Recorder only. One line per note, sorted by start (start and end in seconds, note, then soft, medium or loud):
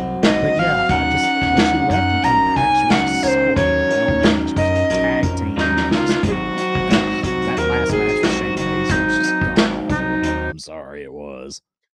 0.26 0.61 D#5 medium
0.59 0.92 F5 medium
0.90 1.90 F#5 loud
1.92 2.26 F#5 loud
2.24 2.58 A#5 loud
2.56 2.92 G#5 loud
2.91 3.25 F#5 medium
3.23 3.29 C#5 medium
3.28 3.55 C5 medium
3.56 4.26 C#5 medium
4.57 5.20 D#5 medium
5.59 5.89 D#4 medium
5.93 6.22 F4 medium
6.27 6.33 G#4 medium
6.32 7.21 F#4 medium
7.25 7.60 F#4 medium
7.58 7.91 A#4 medium
7.91 8.26 G#4 medium
8.24 8.57 F#4 medium
8.58 8.93 F#4 medium
8.91 9.64 D#4 medium
9.90 10.52 D#4 medium